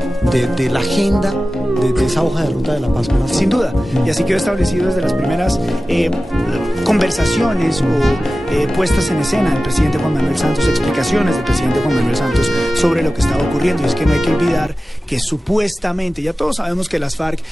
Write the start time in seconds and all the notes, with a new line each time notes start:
Already playing: C#5
0.00 F3 C#4, davul high
0.12 davul high
0.22 A#1 F3 C#4, davul low
0.27 C5
0.44 F3 C#4, davul high
0.66 F2 F3 C#4, davul high
0.72 A#4
0.88 F3 C#4, davul high
1.00 davul high
1.10 F1 G#3 C4, davul low
1.16 G#4
1.32 G#3 C4, davul high
1.53 C2 G#3 C4, davul high
1.63 F#4
1.75 G#3 C4, davul high
1.87 davul high
1.97 F1 G#3 C4, davul low
2.03 F4
2.10 davul high
2.19 G#3 C4, davul high
2.32 davul high
2.40 C2 G#3 C4 D#4, davul high
2.51 F4
2.62 G#3 C4 D#4, davul high
2.69 F4
2.74 D#4, davul high
2.82 A#1 C#4 F4
2.86 A#3, davul low
2.91 D#4
2.97 F4
3.04 A#3 C#4 D#4
3.10 F4, davul high
3.22 D#4
3.27 F2 A#3 C#4, davul high
3.50 A#3 C#4, davul high
3.65 davul high
3.71 A#1 A#3 C#4, davul low
3.94 A#3 C#4, davul high
4.15 F#1 A#3 C#4 C#5, davul high
4.36 A#3 C#4 C5, davul high
4.50 davul high
4.59 F1 G#3 C4, davul low
4.80 G#3 C4 C#5, davul high
5.02 C2 G#3 C4 D#5, davul high
5.23 G#3 C4 F5, davul high
5.36 davul high
5.46 A#1 A#3 C#4, davul low
5.59 davul high
5.67 A#3 C#4, davul high
5.81 davul high
5.88 F2 A#3 C#4, davul high
6.02 davul high
6.11 A#3 C#4, davul high
6.24 davul high
6.30 A#1 C#4 F4, davul low
6.42 D#4 F#4, davul high
6.51 C#4 G#4
6.55 A#3 F4, davul high
6.68 davul high
6.73 F2 F4 A#4
6.78 davul high
6.86 D#4 F#4
6.93 F4 G#4
6.97 A#3 C#4, davul high
7.10 davul high
7.16 A#1 F4 A#4
7.20 davul low
7.31 davul high
7.38 A#3 C#4 F4 G#4, davul high
7.46 F4
7.51 C#4 F#4, davul high
7.60 F#1 C#4, davul high
7.72 F4, davul high
7.82 A#3 C#4, davul high
7.95 davul high
8.00 F1 C4 F4
8.04 davul low
8.10 F#4
8.14 D#4, davul high
8.20 C4 F4 G#4
8.26 G#3, davul high
8.37 davul high
8.44 C2 F4 A#4
8.48 davul high
8.57 D#4 F#4, davul high
8.65 C4 F4 G#4
8.69 G#3, davul high
8.80 davul high
8.86 F1 F4 A#4, davul low
9.01 davul high
9.08 C4 F4 G#4
9.13 G#3
9.20 C#4 F4
9.32 C2 C4 F#4, davul high
9.45 davul high
9.52 G#3 C4 C#4 F4, davul high
9.67 davul high
9.73 A#1 C#4 F4
9.78 davul low
9.84 D#4 F#4
9.90 davul high
9.96 A#3 C#4 F4 G#4, davul high
10.11 davul high
10.16 F2 F4 A#4, davul high
10.27 D#4 F#4
10.31 davul high
10.39 A#3 C#4 F4 G#4, davul high
10.53 davul high
10.58 F4 A#4
10.62 A#1, davul low
10.74 davul high
10.79 C#4 G#4
10.83 A#3 F4, davul high
10.91 C#4 F4, davul high
11.02 C#4 F#4
11.06 F2, davul high
11.19 davul high
11.26 A#3 C#4 F4, davul high
11.39 davul high
11.44 C4 F4
11.48 F1, davul low
11.56 D#4 F#4
11.60 davul high
11.67 G#3 C4 F4 G#4
11.71 davul high
11.81 davul high
11.88 G#1 F4 A#4, davul high
12.00 D#4 F#4, davul high
12.10 G#3 C4 F4 G#4, davul high
12.20 G#4 C5
12.24 davul high
12.32 A#1 F4 A#4, davul low
12.46 davul high
12.54 A#3 C#4
12.68 davul high
12.77 F2, davul high
12.98 A#3 C#4, davul high
13.19 A#1 C#4 F4, davul low
13.29 D#4 F#4, davul high
13.40 A#3 C#4 F4 G#4, davul high
13.51 davul high
13.62 F2 F4 A#4, davul high
13.73 D#4 F#4, davul high
13.82 A#3 C#4 F4 G#4, davul high
13.95 davul high
14.05 A#1 F4 A#4, davul low
14.15 davul high
14.26 A#3 C#4 F4 G#4, davul high
14.37 C#4 F4, davul high
14.46 C2 C#4 F#4, davul high
14.58 davul high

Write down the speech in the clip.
de, de la agenda de, de esa hoja de ruta de la paz con las FARC. Sin duda. Mm. Y así quedó establecido desde las primeras eh, conversaciones o eh, puestas en escena del presidente Juan Manuel Santos, explicaciones del presidente Juan Manuel Santos sobre lo que estaba ocurriendo. Y es que no hay que olvidar que supuestamente, ya todos sabemos que las FARC